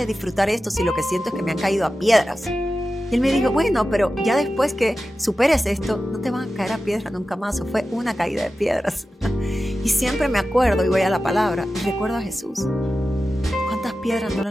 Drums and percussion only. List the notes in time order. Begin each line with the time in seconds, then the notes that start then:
0.73 brush sweep
1.57 snare, hi-hat pedal
2.14 snare
2.42 brush sweep, snare
3.28 snare, hi-hat pedal
4.12 brush sweep
4.96 snare, hi-hat pedal
5.82 brush sweep, snare
6.66 snare, hi-hat pedal
7.51 brush sweep
8.37 snare, hi-hat pedal
9.21 brush sweep, snare
10.06 snare, hi-hat pedal
10.91 brush sweep, snare
11.75 snare, hi-hat pedal
12.59 brush sweep
13.44 snare, hi-hat pedal
14.29 brush sweep, snare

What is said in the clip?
a disfrutar esto si lo que siento es que me han caído a piedras? Y él me dijo, bueno, pero ya después que superes esto, no te van a caer a piedra nunca más. O fue una caída de piedras. y siempre me acuerdo y voy a la palabra y recuerdo a Jesús. ¿Cuántas piedras no le